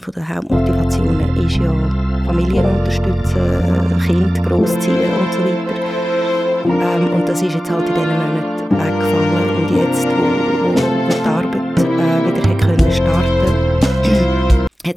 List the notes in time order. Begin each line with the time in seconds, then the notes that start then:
0.50 F1 C4 F4 A4 E5
0.55 E5
1.20 E1
1.55 C2
2.53 F1 A#3 F4 A4 C5
2.58 A4 C5
2.64 D5
3.24 F1
3.59 F2
4.58 F3 A3 E4
4.63 F3 C4 E4 A4 B4 C5
4.70 C5
5.67 E4 A4 C5
6.65 F3 C4 D4 F4
6.69 D4 A#4 A#5
7.70 A3 D4 F4
8.71 G2 F3 G3 A#3 D4 F4 G4 A#4
9.69 A#3 A4
9.73 C3 F3 C4 D4 F4 A#4
9.81 C5
10.74 C3 F3 A3 C4 F4 G4 A4 B4, snare
10.78 C4 F4 A4
10.83 A4 C5
11.10 snare
11.26 high tom
11.77 C3 E3 G3 A#3 C4 E4 G4 C5, mid tom
11.82 E4
12.44 floor tom
12.62 floor tom
12.77 F1 F3 C4 E4 G4 A4 C5 E5, kick, closed hi-hat
12.82 F3 A#4 C5
12.87 C5
13.13 closed hi-hat
13.47 E1, closed hi-hat
13.81 C2 E4 F4 C5, snare, closed hi-hat
14.15 closed hi-hat
14.50 A#4, kick, closed hi-hat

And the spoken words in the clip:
von der Hauptmotivationen ist ja Familien unterstützen, Kind großziehen und so weiter. Ähm, und das ist jetzt halt in diesen Monaten weggefallen. Und jetzt, wo, wo, wo die Arbeit äh, wieder hat können starten hat